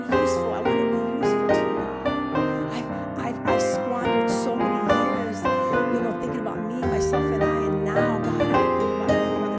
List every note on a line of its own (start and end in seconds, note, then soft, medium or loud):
0.09 1.73 F2 medium
0.09 0.62 C4 medium
0.09 0.62 G4 medium
0.09 0.62 G#4 medium
0.09 0.63 C5 loud
0.36 0.91 F3 soft
0.65 1.19 C3 medium
0.65 1.17 A#3 medium
0.65 1.17 G4 medium
0.65 1.17 A#4 medium
0.93 1.48 F3 soft
1.21 1.75 C3 medium
1.21 1.48 G#3 medium
1.21 1.50 G#4 medium
1.49 1.76 F3 medium
1.49 2.02 D#4 medium
1.49 2.02 G4 medium
1.49 2.02 A#4 medium
1.49 2.07 D#5 loud
1.77 3.41 C2 medium
2.05 2.59 C3 soft
2.05 2.32 D4 medium
2.05 2.34 D5 medium
2.32 3.41 D#3 medium
2.32 3.15 D#4 medium
2.32 3.14 C5 medium
2.37 3.15 C4 medium
2.61 3.16 C3 medium
2.89 3.44 G2 medium
3.17 3.44 C3 medium
3.45 5.09 G#2 medium
3.45 3.99 C4 medium
3.45 3.99 F4 medium
3.45 3.99 G4 medium
3.45 4.04 C5 medium
3.73 4.28 G3 soft
4.01 4.56 F3 medium
4.01 4.55 F4 medium
4.01 4.55 A#4 medium
4.05 4.55 A#3 medium
4.30 4.85 G3 medium
4.58 5.12 F3 medium
4.58 4.84 G#3 medium
4.58 4.88 G#4 medium
4.86 5.13 G3 medium
4.86 5.40 D4 medium
4.86 5.39 F4 medium
4.86 5.39 B4 medium
4.86 5.40 D5 loud
5.14 6.78 G2 medium
5.42 5.98 F3 soft
5.42 5.69 C4 medium
5.42 5.70 C5 medium
5.70 6.26 D3 medium
5.70 6.51 B3 medium
5.70 6.52 F4 medium
5.70 6.52 B4 medium
5.99 6.54 F3 medium
6.27 6.81 D3 medium
6.55 6.82 F3 medium
6.82 8.47 D#2 medium
6.82 8.09 G4 medium
7.12 7.66 D#3 medium
7.12 7.38 D4 medium
7.12 7.41 D5 medium
7.39 8.48 G3 soft
7.39 7.92 D#4 medium
7.39 7.92 G4 medium
7.39 7.95 D#5 medium
7.67 8.21 D#3 soft
7.95 8.49 A#2 medium
7.95 8.35 D#4 medium
7.95 8.35 G4 medium
7.95 8.35 D#5 medium
8.22 8.50 D#3 medium
8.22 8.76 F4 soft
8.40 8.52 D4 medium
8.40 8.53 D5 medium
8.50 9.58 F2 medium
8.50 9.05 C4 medium
8.50 9.10 C5 loud
8.55 9.05 G4 medium
8.55 9.05 G#4 medium
8.79 9.34 G#3 medium
8.79 9.58 A#4 medium
9.07 9.58 C3 medium
9.07 9.58 D#4 medium
9.07 9.58 G#4 medium
9.07 9.58 D#5 medium
9.07 9.58 D#5 loud
9.36 9.58 G#3 medium